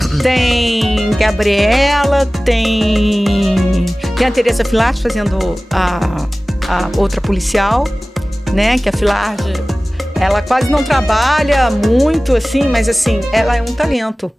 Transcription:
Already playing: D#2 A#3 D#4 F#4 C#5
0.06 shaker
0.20 cross-stick, closed hi-hat, shaker
0.36 D#2 A#3 D#4 F#4 C#5 F5, kick, shaker
0.51 cross-stick, shaker
0.67 high bongo, shaker
0.81 C2 A#3 D#4 F#4 C#5 F#5, kick, closed hi-hat, shaker
0.97 F5, cross-stick, shaker
1.12 C#2 A#3 D#4 F#4 C#5 D#5, kick, shaker
1.28 shaker
1.42 closed hi-hat, shaker
1.58 A#1 A#3 D#4 F#4 C#5, kick, shaker
1.73 cross-stick, clap, high bongo, shaker
1.90 shaker
2.04 C2 A#3 D#4 F#4 C#5, closed hi-hat, high bongo, low bongo, shaker
2.20 shaker
2.34 A#1 A#3 C#4 F4 C#5, kick, shaker
2.51 shaker
2.65 cross-stick, closed hi-hat, shaker
2.81 A#1 A#3 C#4 F4 C#5 D#5, kick, shaker
2.95 cross-stick, shaker
3.12 high bongo, shaker
3.26 G#1 A#3 C#4 F4 C#5 F5, kick, cross-stick, closed hi-hat, shaker
3.42 D#5, shaker
3.56 A#1 A#3 C#4 F4 C#5, kick, shaker
3.73 shaker
3.87 closed hi-hat, shaker
4.03 A#1 A#3 C#4 F4 A#4 C#5, kick, shaker
4.18 clap, high bongo, shaker
4.35 shaker
4.48 F#1 A#3 C#4 F4 C#5, closed hi-hat, high bongo, low bongo, shaker
4.65 cross-stick, shaker
4.79 F1 G#3 D#4 F4 C5, kick, shaker
4.96 shaker
5.10 cross-stick, closed hi-hat, shaker
5.26 F1 G#3 D#4 F4 C5, kick, shaker
5.40 cross-stick, shaker
5.57 high bongo, shaker
5.71 F1 G#3 D#4 F4 C5, kick, closed hi-hat, shaker
5.87 cross-stick, shaker
6.01 G#1 G#3 D#4 F4 C5, kick, shaker
6.18 shaker
6.32 closed hi-hat, shaker
6.48 F1 G#3 D#4 F4 C5, kick, shaker
6.63 cross-stick, clap, high bongo, shaker
6.79 G#3 D#4 F4 C5, shaker
6.94 F#1, closed hi-hat, high bongo, low bongo, shaker
7.10 shaker
7.24 F1 G#3 D#4 F4 C5, kick, shaker
7.41 shaker
7.55 cross-stick, closed hi-hat, shaker
7.71 F1 G#3 D#4 F4 C5, kick, shaker
7.85 cross-stick, shaker
8.02 high bongo, shaker
8.16 F#1 G#3 D#4 F4 C5, kick, cross-stick, closed hi-hat, low bongo, shaker
8.32 shaker
8.46 F1 G#3 D#4 F4 C5, shaker
8.63 shaker
8.77 closed hi-hat, shaker
8.93 F1 G#3 D#4 F4 C5, kick, shaker
9.08 clap, high bongo, shaker
9.24 shaker
9.38 C#2 G#3 D#4 F4 C5, closed hi-hat, high bongo, low bongo, shaker
9.55 cross-stick, shaker
9.69 D#2 A#3 D#4 F#4 C#5, kick, shaker
9.85 shaker
10.00 cross-stick, closed hi-hat, shaker
10.16 D#2 A#3 D#4 F#4 C#5 D#5, kick, shaker
10.30 cross-stick, shaker
10.47 high bongo, shaker
10.61 C2 A#3 D#4 F#4 C#5 F#5, kick, closed hi-hat, shaker
10.77 F5, cross-stick, shaker
10.91 C#2 A#3 D#4 F#4 C#5 D#5, kick, shaker
11.08 shaker
11.22 closed hi-hat, shaker
11.38 A#1 A#3 D#4 F#4 C#5, kick, shaker
11.53 C5, cross-stick, clap, high bongo, shaker
11.69 shaker
11.83 C2 A#3 D#4 F#4 A#4 C#5, closed hi-hat, high bongo, low bongo, shaker
12.00 shaker
12.14 A#1 A#3 C#4 F4 C#5, kick, shaker
12.30 shaker
12.45 cross-stick, closed hi-hat, shaker
12.61 A#1 A#3 C#4 F4 C#5 D#5, kick, shaker
12.75 cross-stick, shaker
12.91 high bongo, shaker
13.06 G#1 A#3 C#4 F4 C#5, kick, cross-stick, closed hi-hat, shaker
13.22 C5, shaker
13.36 A#1 A#3 C#4 F4 A#4 C#5, kick, shaker
13.53 shaker
13.67 closed hi-hat, shaker
13.83 A#1 A#3 C#4 F4 A#4 C#5, kick, shaker

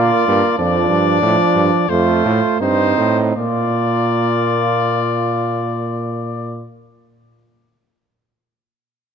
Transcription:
Already playing: A#2 A#3 F4 D5
0.28 G2 A#3
0.58 F2 F3 D4 D5
0.90 G2
1.22 A2 F3
1.55 G2
1.89 F2 A3 F4 C5
2.25 A2
2.60 G2 C4 D#4 C5
2.98 A2
3.36 A#2 A#3 F4 D5

